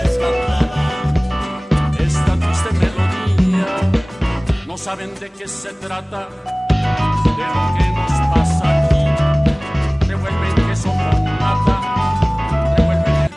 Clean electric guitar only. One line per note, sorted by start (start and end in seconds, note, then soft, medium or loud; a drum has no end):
0.06 muted clean electric guitar stroke soft
0.20 0.32 B3 medium
0.20 0.32 F#4 medium
0.20 0.34 A4 medium
0.20 0.33 D5 medium
0.33 0.45 B3 medium
0.33 0.45 F#4 medium
0.33 0.45 A4 medium
0.33 0.45 E5 medium
0.49 muted clean electric guitar stroke soft
0.61 muted clean electric guitar stroke soft
0.76 0.88 B3 medium
0.76 0.89 F#4 medium
0.76 0.89 A4 medium
0.76 0.89 D5 medium
0.89 1.00 B3 medium
0.89 1.01 F#4 medium
0.89 1.01 A4 medium
0.89 1.01 D5 medium
1.04 muted clean electric guitar stroke medium
1.16 muted clean electric guitar stroke soft
1.31 1.42 B3 medium
1.31 1.43 F#4 medium
1.31 1.44 A4 medium
1.31 1.44 D5 medium
1.43 1.55 B3 medium
1.43 1.56 F#4 medium
1.43 1.56 A4 medium
1.43 1.56 D5 medium
1.58 muted clean electric guitar stroke soft
1.71 1.86 B3 medium
1.71 1.86 F#4 medium
1.71 1.86 A4 medium
1.71 1.85 D5 medium
1.86 muted clean electric guitar stroke soft
1.99 muted clean electric guitar stroke soft
2.14 2.26 B3 medium
2.14 2.25 F#4 medium
2.14 2.25 A4 medium
2.14 2.25 D5 medium
2.27 muted clean electric guitar stroke soft
2.42 2.54 B3 medium
2.42 2.55 F#4 medium
2.42 2.56 A4 medium
2.42 2.57 E5 medium
2.55 2.67 B3 medium
2.55 2.67 F#4 medium
2.55 2.68 A4 medium
2.55 2.68 D5 medium
2.70 muted clean electric guitar stroke soft
2.84 muted clean electric guitar stroke soft
2.99 3.10 B3 medium
2.99 3.11 F#4 medium
2.99 3.11 A4 medium
2.99 3.11 E5 medium
3.11 3.22 B3 medium
3.11 3.23 F#4 medium
3.11 3.23 A4 medium
3.11 3.23 D5 medium
3.28 muted clean electric guitar stroke soft
3.38 muted clean electric guitar stroke soft
3.53 3.64 C#4 medium
3.53 3.64 E4 medium
3.53 3.64 A#4 medium
3.53 3.63 C#5 medium
3.66 3.81 C#4 medium
3.66 3.81 E4 medium
3.66 3.81 A#4 medium
3.66 3.81 E5 medium
3.81 muted clean electric guitar stroke medium
3.94 muted clean electric guitar stroke soft
4.08 muted clean electric guitar stroke soft
4.22 4.36 C#4 medium
4.22 4.37 E4 loud
4.22 4.36 A#4 loud
4.22 4.36 C#5 loud
4.37 muted clean electric guitar stroke soft
6.70 muted clean electric guitar stroke medium
6.84 6.96 D#4 medium
6.84 6.97 F#4 medium
6.84 6.98 B4 medium
6.84 6.98 F#5 medium
6.97 7.09 D#4 medium
6.97 7.10 F#4 medium
6.97 7.10 B4 medium
6.97 7.10 D#5 medium
7.13 muted clean electric guitar stroke medium
7.26 muted clean electric guitar stroke soft
7.40 7.52 D#4 medium
7.40 7.53 F#4 medium
7.40 7.53 B4 medium
7.40 7.53 F#5 medium
7.53 7.65 D#4 medium
7.53 7.65 F#4 medium
7.53 7.65 B4 medium
7.53 7.66 D#5 medium
7.69 muted clean electric guitar stroke soft
7.81 muted clean electric guitar stroke soft
7.96 8.07 B3 medium
7.96 8.06 E4 medium
7.96 8.06 G#4 medium
7.96 8.06 C#5 medium
8.09 8.24 B3 medium
8.09 8.24 E4 medium
8.09 8.23 G#4 loud
8.09 8.23 E5 medium
8.24 muted clean electric guitar stroke medium
8.36 muted clean electric guitar stroke soft
8.50 muted clean electric guitar stroke medium
8.63 8.78 A3 medium
8.63 8.79 E4 medium
8.63 8.78 F#4 loud
8.63 8.77 C#5 loud
8.79 muted clean electric guitar stroke soft
8.92 muted clean electric guitar stroke soft
9.06 9.17 A3 medium
9.06 9.18 E4 medium
9.06 9.18 F#4 medium
9.06 9.19 C#5 medium
9.18 9.30 A3 medium
9.18 9.30 E4 medium
9.18 9.31 F#4 medium
9.18 9.31 D5 medium
9.34 muted clean electric guitar stroke medium
9.47 muted clean electric guitar stroke soft
9.61 9.73 A3 medium
9.61 9.73 E4 medium
9.61 9.74 F#4 medium
9.61 9.74 C#5 medium
9.74 9.86 A3 medium
9.74 9.86 E4 medium
9.74 9.86 F#4 medium
9.74 9.86 C#5 medium
9.88 muted clean electric guitar stroke medium
10.01 muted clean electric guitar stroke soft
10.15 muted clean electric guitar stroke medium
10.27 10.43 A3 medium
10.27 10.43 E4 medium
10.27 10.43 G#4 loud
10.27 10.42 C#5 loud
10.43 10.55 A3 medium
10.43 10.54 E4 medium
10.43 10.54 G#4 medium
10.43 10.54 C#5 medium
10.56 10.71 A3 medium
10.56 10.72 E4 medium
10.56 10.71 G#4 medium
10.56 10.71 C#5 loud
10.72 muted clean electric guitar stroke soft
10.84 muted clean electric guitar stroke soft
10.99 11.10 A3 medium
10.99 11.10 E4 medium
10.99 11.10 G#4 medium
10.99 11.09 C#5 medium
11.13 muted clean electric guitar stroke soft
11.26 11.39 B3 medium
11.26 11.39 F#4 medium
11.26 11.40 G#4 medium
11.26 11.39 F#5 medium
11.40 11.51 B3 medium
11.40 11.52 F#4 medium
11.40 11.52 G#4 medium
11.40 11.52 D#5 medium
11.55 muted clean electric guitar stroke soft
11.68 muted clean electric guitar stroke medium
11.83 11.95 B3 medium
11.83 11.95 F#4 medium
11.83 11.96 G#4 medium
11.83 11.95 F#5 medium
11.96 12.07 B3 medium
11.96 12.07 F#4 medium
11.96 12.07 G#4 medium
11.96 12.08 D#5 medium
12.11 muted clean electric guitar stroke medium
12.24 muted clean electric guitar stroke soft
12.38 12.49 B3 medium
12.38 12.49 E4 medium
12.38 12.48 G#4 medium
12.38 12.48 C#5 medium
12.51 12.65 B3 medium
12.51 12.66 E4 medium
12.51 12.65 G#4 medium
12.51 12.65 E5 medium
12.66 muted clean electric guitar stroke soft
12.78 muted clean electric guitar stroke soft
12.92 muted clean electric guitar stroke medium
13.06 13.20 A3 medium
13.06 13.20 E4 medium
13.06 13.20 F#4 medium
13.06 13.19 C#5 loud
13.21 muted clean electric guitar stroke soft